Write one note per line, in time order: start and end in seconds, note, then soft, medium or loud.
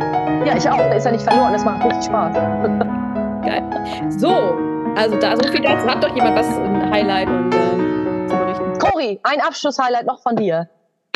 0.00 0.75 A#2 medium
0.00 0.27 D#3 soft
0.00 0.53 A#3 soft
0.00 0.23 F#4 medium
0.00 0.76 A#4 soft
0.00 0.80 C#5 medium
0.00 0.27 D#5 medium
0.00 0.13 G#5 medium
0.13 0.25 F#5 medium
0.27 0.77 D#3 medium
0.27 0.39 D#5 medium
0.41 0.76 B4 medium
0.53 0.78 A#3 medium
0.78 2.31 C#3 medium
0.78 1.52 B4 medium
0.78 1.27 E5 medium
1.05 1.55 G#3 soft
1.30 2.32 B3 medium
1.30 1.84 G#5 loud
1.57 2.08 G#3 soft
1.81 2.86 E4 soft
1.81 2.31 F#5 medium
2.10 2.59 G#3 medium
2.34 3.97 G#2 medium
2.34 3.69 B4 medium
2.34 3.14 E5 medium
2.61 3.14 G#3 soft
2.88 3.98 B3 soft
3.15 3.71 G#3 soft
3.15 3.42 E5 soft
3.43 3.99 E4 soft
3.43 3.70 F#5 medium
3.72 4.00 G#3 soft
3.72 3.99 G#5 medium
4.00 5.62 D#3 soft
4.28 4.84 A#3 soft
4.28 5.10 F#4 soft
4.28 5.15 A#4 medium
4.57 5.11 D#4 soft
4.85 5.38 A#3 soft
5.12 6.18 D#4 soft
5.12 5.68 C#5 medium
5.40 5.93 A#3 medium
5.66 7.23 A#2 medium
5.66 6.44 F#4 medium
5.66 6.22 D#5 medium
5.95 6.47 A#3 soft
6.19 6.73 D#4 medium
6.19 6.97 A#4 medium
6.19 6.96 F#5 medium
6.48 6.99 A#3 soft
6.74 7.25 D#4 medium
7.01 7.26 A#3 medium
7.27 8.82 B2 medium
7.52 8.04 F#3 soft
7.52 8.01 A4 loud
7.79 8.83 D#4 medium
8.06 8.59 F#3 medium
8.30 8.91 F#4 medium
8.30 8.87 C#5 medium
8.60 8.91 F#3 medium
8.85 8.91 F#2 medium
8.85 8.91 A4 medium
8.85 8.91 D#5 medium